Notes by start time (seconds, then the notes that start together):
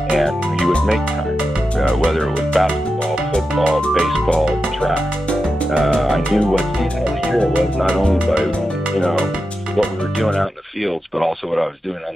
Already playing: G1 F#5
0.10 F3 F4 G4 G5, high timbale, low timbale, maracas
0.26 G2 F3 F4 G4 A5, maracas
0.42 B5, high timbale, maracas
0.58 E2 D3 D4 D5 C6, high timbale, maracas
0.74 D2 B5, low timbale, maracas
0.87 A5, maracas
0.91 D3 D4 D5, high timbale
0.98 G5
1.07 F#5, high timbale, maracas
1.24 F#3 F#4 A4
1.39 D3 D4 C5 D5, high timbale, low timbale, maracas
1.55 A1 F#3 F#4 A4 E5, high timbale, maracas
1.71 F#5, maracas
1.88 F#3 F#4 A4, high timbale, maracas
2.04 D2, high timbale, low timbale, maracas
2.20 D3 D4 D5, maracas
2.36 D3 D4 D5, high timbale, maracas
2.53 E5, high timbale, maracas
2.69 F#3 F#4 A4 F#5, high timbale, low timbale, maracas
2.85 A1 F#3 F#4 A4 G5, maracas
3.02 F#5, high timbale, maracas
3.18 C2 D3 D4 D5 G5, high timbale
3.34 D2 A5, low timbale, maracas
3.50 D3 D4 D5 B5, high timbale, maracas
3.66 C6, high timbale, maracas
3.83 F#3 F#4 A4 D6, maracas
3.99 D3 D4 D5 C6, high timbale, low timbale, maracas
4.11 F#3 F#4 A4 B5
4.15 A1, high timbale, maracas
4.22 G5
4.32 F#5, maracas
4.47 F#3 F#4 A4 G5, high timbale
4.64 G1 A5, high timbale, low timbale, maracas
4.80 D3 D4 D5 F#5, maracas
4.96 D3 D4 D5 G5, high timbale, maracas
5.12 B4, high timbale, maracas
5.28 F3 F4 G4 D5, high timbale, maracas
5.44 D2 F#3 F#4 A4 F#5, low timbale, maracas
5.61 high timbale, maracas
5.77 A1 D3 D4 D5, low timbale, maracas
5.93 G1, low timbale, maracas
6.09 D3 D4 D5, low timbale, maracas
6.25 E3 G5, high timbale, maracas
6.41 F3 F4 G4 A5, maracas
6.58 D3 D4 D5, high timbale, maracas
6.74 B1 E3 F3 F4 G4 G5, high timbale, maracas
6.90 B2 E5, maracas
7.06 D3 F3 F4 G4 F5, high timbale, maracas
7.23 C2 E3 G5, high timbale, low timbale, maracas
7.39 D3 E3 E4 E5 F#5, maracas
7.54 E3 E4 E5, high timbale, maracas
7.72 C3 E5, maracas
7.88 G3 G4 A#4, high timbale, maracas
8.04 E2 A#2 G3 G4 A#4 D5, maracas
8.21 high timbale, maracas
8.36 F#2 A2 E3 E4 C5 E5, high timbale, maracas
8.53 G2 A#2 D5, low timbale, maracas
8.70 G2 D3 D4 B4 D5, maracas
8.86 high timbale, maracas
9.01 F3 F4 G4, maracas
9.18 D3 D4 D5, high timbale, maracas
9.34 G2 F3 F4 G4, high timbale, maracas
9.51 maracas
9.66 F3 F4 G4, high timbale, maracas
9.83 G2, high timbale, low timbale, maracas
9.99 D3 D4 D5, maracas
10.15 D3 D4 D5, high timbale, maracas
10.32 maracas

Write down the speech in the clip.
and he would make time, uh, hmm. whether it was basketball, football, baseball, track. Uh, I knew what season of the year it was, not only by you know what we were doing out in the fields, but also what I was doing on